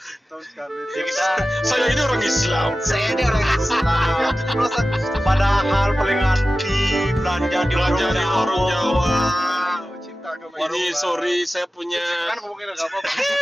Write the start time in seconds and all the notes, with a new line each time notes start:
0.68 A4
0.94 C5
1.16 D5
1.39 A1
1.63 E4 A4
1.76 C4 E4 A4 C5
1.88 A1
2.12 E4 G4 B4
2.25 C4 E4 A4
2.36 A1
2.61 C4 E4 A4
2.74 A4
2.84 A1 G4
3.09 C4 E4 F4 C5
3.22 C2
3.32 A1 G4
3.57 E4 A4 C5
3.70 C4 E4 B4
3.81 A1 B4
4.05 E4 A4 C5
4.18 C4 E4 C5
4.31 A1
4.53 C4 E4 A4
4.78 A1 C5
5.02 C4 E4 A4 D5
5.14 D2
5.26 G1
5.49 D4 G4
5.60 B3 D4 G4 C5
5.72 G1
5.96 D4 G4 B4
6.09 B3 D4 G4
6.21 G1
6.44 B3 D4 G4
6.56 A4
6.69 G1 G4
6.91 B3 D4 G4 A4
7.01 B1 G4
7.07 A4
7.16 D2
7.40 D4 F4 C5
7.52 A3 D4 F4
7.63 A#1 B4
7.87 D4 F4 A4
7.99 A3 D4 F4
8.10 A1
8.34 A3 C4 E4
8.57 A1
8.82 A3 C4 E4
8.93 C2
9.03 A1 A3 C4 E4 A4